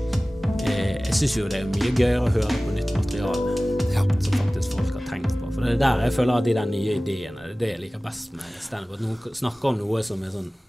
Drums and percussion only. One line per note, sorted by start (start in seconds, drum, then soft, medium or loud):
0.13 kick loud
0.13 closed hi-hat medium
0.43 kick loud
0.59 closed hi-hat medium
0.67 snare loud
0.82 kick medium
1.05 closed hi-hat medium
1.12 kick loud
1.28 closed hi-hat soft
1.51 closed hi-hat medium
1.73 kick medium
1.73 closed hi-hat soft
1.81 snare loud
1.96 kick loud
1.96 closed hi-hat medium
2.26 kick loud
2.42 closed hi-hat medium
2.49 snare loud
2.88 closed hi-hat medium
2.95 kick loud
3.11 closed hi-hat soft
3.34 closed hi-hat soft
3.57 closed hi-hat soft
3.79 kick loud
3.79 closed hi-hat soft
4.10 kick loud
4.25 closed hi-hat soft
4.33 snare medium
4.48 kick medium
4.71 closed hi-hat soft
4.78 kick loud
5.24 kick loud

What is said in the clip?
Jeg syns jo det er mye gøyere å høre på nytt materiale. Ja. Som faktisk folk har tenkt på. For det er der jeg føler at de der nye ideene Det er det jeg liker best med standup. At noen snakker om noe som er sånn